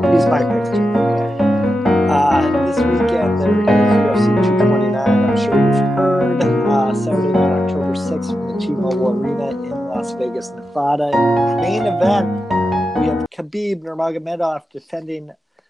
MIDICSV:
0, 0, Header, 1, 2, 480
1, 0, Start_track
1, 0, Key_signature, 6, "major"
1, 0, Tempo, 911854
1, 16, Time_signature, 4, 2, 24, 8
1, 2896, Tempo, 938967
1, 5776, Tempo, 920245
1, 6884, End_track
2, 0, Start_track
2, 0, Title_t, "Grand piano"
2, 0, Program_c, 0, 0
2, 16, Note_on_c, 0, 61, 87
2, 17, Note_on_c, 0, 46, 72
2, 17, Note_on_c, 0, 73, 68
2, 18, Note_on_c, 0, 65, 80
2, 133, Note_off_c, 0, 61, 0
2, 139, Note_on_c, 0, 59, 84
2, 254, Note_off_c, 0, 59, 0
2, 263, Note_on_c, 0, 58, 75
2, 376, Note_off_c, 0, 58, 0
2, 381, Note_on_c, 0, 56, 80
2, 483, Note_off_c, 0, 46, 0
2, 483, Note_off_c, 0, 65, 0
2, 483, Note_off_c, 0, 73, 0
2, 496, Note_off_c, 0, 56, 0
2, 497, Note_on_c, 0, 46, 70
2, 497, Note_on_c, 0, 77, 69
2, 498, Note_on_c, 0, 58, 77
2, 498, Note_on_c, 0, 61, 67
2, 646, Note_off_c, 0, 46, 0
2, 647, Note_off_c, 0, 58, 0
2, 726, Note_off_c, 0, 61, 0
2, 733, Note_on_c, 0, 44, 74
2, 734, Note_on_c, 0, 61, 92
2, 852, Note_off_c, 0, 61, 0
2, 860, Note_on_c, 0, 59, 85
2, 883, Note_off_c, 0, 44, 0
2, 962, Note_off_c, 0, 77, 0
2, 975, Note_off_c, 0, 59, 0
2, 976, Note_on_c, 0, 42, 75
2, 976, Note_on_c, 0, 63, 72
2, 976, Note_on_c, 0, 78, 80
2, 978, Note_on_c, 0, 58, 91
2, 1124, Note_off_c, 0, 42, 0
2, 1126, Note_off_c, 0, 58, 0
2, 1209, Note_off_c, 0, 63, 0
2, 1215, Note_on_c, 0, 41, 72
2, 1217, Note_on_c, 0, 63, 88
2, 1333, Note_off_c, 0, 63, 0
2, 1337, Note_on_c, 0, 61, 93
2, 1363, Note_off_c, 0, 41, 0
2, 1452, Note_off_c, 0, 61, 0
2, 1458, Note_on_c, 0, 59, 96
2, 1459, Note_on_c, 0, 39, 84
2, 1572, Note_off_c, 0, 59, 0
2, 1580, Note_on_c, 0, 58, 94
2, 1606, Note_off_c, 0, 39, 0
2, 1692, Note_on_c, 0, 42, 74
2, 1727, Note_off_c, 0, 58, 0
2, 1819, Note_on_c, 0, 56, 85
2, 1842, Note_off_c, 0, 42, 0
2, 1913, Note_off_c, 0, 78, 0
2, 1933, Note_off_c, 0, 56, 0
2, 1934, Note_on_c, 0, 75, 86
2, 1936, Note_on_c, 0, 44, 91
2, 1937, Note_on_c, 0, 68, 86
2, 1939, Note_on_c, 0, 59, 96
2, 2053, Note_off_c, 0, 59, 0
2, 2059, Note_on_c, 0, 58, 89
2, 2084, Note_off_c, 0, 44, 0
2, 2174, Note_off_c, 0, 58, 0
2, 2178, Note_on_c, 0, 46, 79
2, 2178, Note_on_c, 0, 56, 90
2, 2293, Note_off_c, 0, 56, 0
2, 2298, Note_on_c, 0, 54, 93
2, 2326, Note_off_c, 0, 46, 0
2, 2401, Note_off_c, 0, 75, 0
2, 2414, Note_off_c, 0, 54, 0
2, 2418, Note_on_c, 0, 47, 77
2, 2422, Note_on_c, 0, 56, 86
2, 2423, Note_on_c, 0, 75, 74
2, 2567, Note_off_c, 0, 47, 0
2, 2569, Note_off_c, 0, 56, 0
2, 2663, Note_on_c, 0, 44, 77
2, 2664, Note_on_c, 0, 59, 97
2, 2777, Note_off_c, 0, 59, 0
2, 2781, Note_on_c, 0, 58, 88
2, 2810, Note_off_c, 0, 44, 0
2, 2877, Note_off_c, 0, 68, 0
2, 2886, Note_off_c, 0, 75, 0
2, 2895, Note_off_c, 0, 58, 0
2, 2905, Note_on_c, 0, 49, 84
2, 2905, Note_on_c, 0, 65, 81
2, 2905, Note_on_c, 0, 77, 76
2, 2906, Note_on_c, 0, 56, 86
2, 3050, Note_off_c, 0, 56, 0
2, 3136, Note_on_c, 0, 61, 76
2, 3250, Note_off_c, 0, 61, 0
2, 3257, Note_on_c, 0, 59, 85
2, 3360, Note_off_c, 0, 49, 0
2, 3360, Note_off_c, 0, 65, 0
2, 3368, Note_on_c, 0, 47, 73
2, 3368, Note_on_c, 0, 58, 79
2, 3368, Note_on_c, 0, 63, 75
2, 3370, Note_off_c, 0, 59, 0
2, 3482, Note_on_c, 0, 56, 77
2, 3485, Note_off_c, 0, 58, 0
2, 3517, Note_off_c, 0, 47, 0
2, 3599, Note_on_c, 0, 46, 64
2, 3633, Note_off_c, 0, 56, 0
2, 3719, Note_on_c, 0, 54, 74
2, 3751, Note_off_c, 0, 46, 0
2, 3833, Note_off_c, 0, 77, 0
2, 3834, Note_off_c, 0, 63, 0
2, 3836, Note_on_c, 0, 58, 76
2, 3838, Note_on_c, 0, 61, 67
2, 3838, Note_on_c, 0, 78, 76
2, 3839, Note_on_c, 0, 42, 67
2, 3841, Note_off_c, 0, 54, 0
2, 3990, Note_off_c, 0, 58, 0
2, 4069, Note_off_c, 0, 61, 0
2, 4077, Note_on_c, 0, 61, 66
2, 4198, Note_on_c, 0, 59, 60
2, 4201, Note_off_c, 0, 61, 0
2, 4321, Note_on_c, 0, 58, 58
2, 4322, Note_off_c, 0, 59, 0
2, 4444, Note_off_c, 0, 58, 0
2, 4446, Note_on_c, 0, 56, 55
2, 4567, Note_off_c, 0, 56, 0
2, 4573, Note_on_c, 0, 54, 61
2, 4691, Note_off_c, 0, 54, 0
2, 4698, Note_on_c, 0, 56, 58
2, 4808, Note_on_c, 0, 58, 65
2, 4813, Note_off_c, 0, 56, 0
2, 4929, Note_off_c, 0, 58, 0
2, 4934, Note_on_c, 0, 59, 57
2, 5048, Note_on_c, 0, 61, 55
2, 5052, Note_off_c, 0, 59, 0
2, 5168, Note_on_c, 0, 58, 61
2, 5169, Note_off_c, 0, 61, 0
2, 5511, Note_off_c, 0, 78, 0
2, 5512, Note_off_c, 0, 42, 0
2, 5753, Note_off_c, 0, 58, 0
2, 5771, Note_on_c, 0, 82, 91
2, 5774, Note_on_c, 0, 61, 67
2, 5774, Note_on_c, 0, 65, 73
2, 5777, Note_on_c, 0, 46, 71
2, 5891, Note_off_c, 0, 82, 0
2, 5896, Note_on_c, 0, 80, 76
2, 6009, Note_on_c, 0, 78, 78
2, 6013, Note_off_c, 0, 80, 0
2, 6125, Note_on_c, 0, 77, 79
2, 6129, Note_off_c, 0, 78, 0
2, 6241, Note_off_c, 0, 61, 0
2, 6242, Note_off_c, 0, 46, 0
2, 6242, Note_on_c, 0, 58, 64
2, 6245, Note_on_c, 0, 44, 61
2, 6246, Note_on_c, 0, 78, 71
2, 6247, Note_off_c, 0, 77, 0
2, 6396, Note_off_c, 0, 44, 0
2, 6397, Note_off_c, 0, 78, 0
2, 6490, Note_on_c, 0, 42, 68
2, 6491, Note_on_c, 0, 82, 86
2, 6603, Note_on_c, 0, 80, 79
2, 6609, Note_off_c, 0, 82, 0
2, 6640, Note_off_c, 0, 42, 0
2, 6713, Note_off_c, 0, 58, 0
2, 6713, Note_off_c, 0, 65, 0
2, 6725, Note_off_c, 0, 80, 0
2, 6725, Note_on_c, 0, 59, 65
2, 6725, Note_on_c, 0, 63, 66
2, 6725, Note_on_c, 0, 78, 76
2, 6726, Note_on_c, 0, 39, 68
2, 6877, Note_off_c, 0, 78, 0
2, 6884, Note_off_c, 0, 39, 0
2, 6884, Note_off_c, 0, 59, 0
2, 6884, Note_off_c, 0, 63, 0
2, 6884, End_track
0, 0, End_of_file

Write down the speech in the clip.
He's my pick too. Yeah. Uh, this weekend there is UFC 229. I'm sure you've heard. Uh, Saturday night, October 6th, from the T-Mobile Arena in Las Vegas, Nevada. In the main event, we have Khabib Nurmagomedov defending